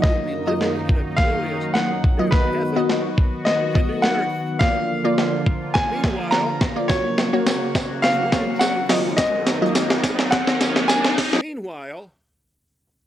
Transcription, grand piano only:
\new Staff \with { instrumentName = "Grand piano" } { \time 4/4 \key dis \minor \tempo 4 = 105 dis''2 eis''4 fis''4 | b'2 dis''4 fis''4 | eis''2 gis''4 ais''4 | cis''2 eis''4 fis''4 |
dis''2 fis''4 gis''4 | }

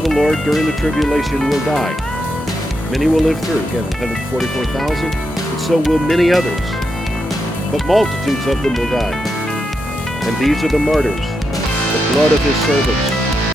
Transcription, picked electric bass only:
\new Staff \with { instrumentName = "Picked electric bass" } { \clef bass \time 4/4 \key a \minor \tempo 4 = 124 g,,8 g,,8 c,8 d,8 d,8 d,8 d,4 | e,,8 e,,8 gis,,8 a,,8 a,,8 a,,8 a,,8 f,,8 | g,,8 g,,8 g,,8 d,8 d,8 d,8 dis,4 | e,,8 e,,8 b,,8 a,,8 a,,8 a,,8 a,,8 g,,8 |
g,,8 g,,8 cis,8 d,8 d,8 d,8 a,4 | e,,8 e,,8 b,,8 b,,8 a,,8 a,,8 a,,8 g,,8 | \key a \dorian a,,4 b,,8 a,,4 c,4 a,,8 | }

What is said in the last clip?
the Lord during the tribulation will die. Many will live through. Again, 144,000, but so will many others. But multitudes of them will die. And these are the martyrs, the blood of his servants